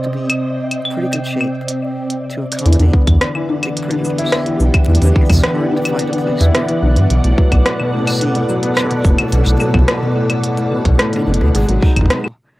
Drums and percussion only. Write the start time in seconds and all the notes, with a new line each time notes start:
0.30 closed hi-hat, claves
0.71 closed hi-hat, claves
0.85 claves
1.13 closed hi-hat, claves
1.41 claves
1.68 closed hi-hat
2.10 closed hi-hat
2.52 closed hi-hat
2.59 closed hi-hat
2.66 closed hi-hat
2.73 closed hi-hat
2.80 closed hi-hat
2.93 kick
3.07 kick, closed hi-hat, claves
3.21 cross-stick, closed hi-hat
3.35 claves
3.63 closed hi-hat, claves
3.77 closed hi-hat
3.91 closed hi-hat
4.05 shaker
4.18 closed hi-hat
4.32 cross-stick, closed hi-hat
4.46 closed hi-hat
4.60 shaker
4.74 kick, closed hi-hat, claves
4.95 closed hi-hat
5.02 closed hi-hat
5.16 kick
5.30 kick, closed hi-hat, mid tom, claves
5.43 cross-stick, closed hi-hat
5.85 closed hi-hat, claves
5.99 closed hi-hat
6.13 closed hi-hat
6.41 closed hi-hat
6.55 cross-stick, closed hi-hat
6.69 closed hi-hat
6.96 closed hi-hat
7.10 closed hi-hat
7.24 closed hi-hat
7.38 kick
7.52 kick, closed hi-hat, claves
7.66 cross-stick, closed hi-hat
7.80 claves
8.07 closed hi-hat, claves
8.21 closed hi-hat
8.35 closed hi-hat
8.49 shaker
8.63 closed hi-hat
8.77 cross-stick, closed hi-hat
8.91 closed hi-hat
9.05 kick, shaker
9.18 closed hi-hat, claves
9.32 closed hi-hat
9.46 closed hi-hat
9.60 claves, shaker
9.74 kick, mid tom, claves
9.88 cross-stick, closed hi-hat
10.30 closed hi-hat, claves
10.44 closed hi-hat
10.57 closed hi-hat
10.85 kick, closed hi-hat
10.99 cross-stick, closed hi-hat
11.13 closed hi-hat
11.34 closed hi-hat
11.55 closed hi-hat
11.69 closed hi-hat
11.82 kick
11.96 kick, closed hi-hat, claves
12.01 kick
12.06 kick
12.10 cross-stick, closed hi-hat
12.24 claves